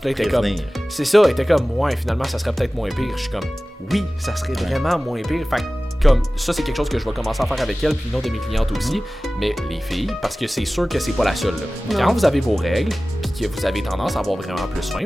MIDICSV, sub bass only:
0, 0, Header, 1, 2, 480
1, 0, Start_track
1, 0, Key_signature, 5, "minor"
1, 0, Tempo, 666667
1, 175, Time_signature, 4, 2, 24, 8
1, 10792, End_track
2, 0, Start_track
2, 0, Title_t, "Sub bass"
2, 0, Program_c, 0, 38
2, 174, Note_on_c, 0, 32, 102
2, 478, Note_off_c, 0, 32, 0
2, 541, Note_on_c, 0, 35, 88
2, 635, Note_off_c, 0, 35, 0
2, 895, Note_on_c, 0, 39, 92
2, 1826, Note_off_c, 0, 39, 0
2, 1854, Note_on_c, 0, 32, 91
2, 2053, Note_off_c, 0, 32, 0
2, 2094, Note_on_c, 0, 32, 114
2, 2398, Note_off_c, 0, 32, 0
2, 2462, Note_on_c, 0, 32, 96
2, 2555, Note_off_c, 0, 32, 0
2, 2815, Note_on_c, 0, 39, 95
2, 3506, Note_off_c, 0, 39, 0
2, 3775, Note_on_c, 0, 34, 85
2, 3974, Note_off_c, 0, 34, 0
2, 4015, Note_on_c, 0, 35, 108
2, 4319, Note_off_c, 0, 35, 0
2, 4383, Note_on_c, 0, 37, 95
2, 4476, Note_off_c, 0, 37, 0
2, 4736, Note_on_c, 0, 30, 96
2, 5666, Note_off_c, 0, 30, 0
2, 5694, Note_on_c, 0, 35, 97
2, 5893, Note_off_c, 0, 35, 0
2, 5934, Note_on_c, 0, 37, 105
2, 6239, Note_off_c, 0, 37, 0
2, 6302, Note_on_c, 0, 34, 90
2, 6395, Note_off_c, 0, 34, 0
2, 6654, Note_on_c, 0, 32, 84
2, 6853, Note_off_c, 0, 32, 0
2, 6894, Note_on_c, 0, 30, 105
2, 7292, Note_off_c, 0, 30, 0
2, 7615, Note_on_c, 0, 30, 99
2, 7813, Note_off_c, 0, 30, 0
2, 7854, Note_on_c, 0, 32, 105
2, 8158, Note_off_c, 0, 32, 0
2, 8221, Note_on_c, 0, 35, 92
2, 8315, Note_off_c, 0, 35, 0
2, 8574, Note_on_c, 0, 39, 94
2, 9506, Note_off_c, 0, 39, 0
2, 9535, Note_on_c, 0, 32, 90
2, 9733, Note_off_c, 0, 32, 0
2, 9775, Note_on_c, 0, 35, 105
2, 10079, Note_off_c, 0, 35, 0
2, 10142, Note_on_c, 0, 32, 100
2, 10235, Note_off_c, 0, 32, 0
2, 10494, Note_on_c, 0, 30, 82
2, 10792, Note_off_c, 0, 30, 0
2, 10792, End_track
0, 0, End_of_file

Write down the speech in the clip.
Puis là, était comme. C'est ça, était comme, ouais, finalement, ça serait peut-être moins pire. Je suis comme, oui, ça serait Ouais. vraiment moins pire. Fait que, comme, ça, c'est quelque chose que je vais commencer à faire avec elle, puis une autre de mes clientes aussi. Mais les filles, parce que c'est sûr que c'est pas la seule, là. Quand vous avez vos règles, puis que vous avez tendance à avoir vraiment plus faim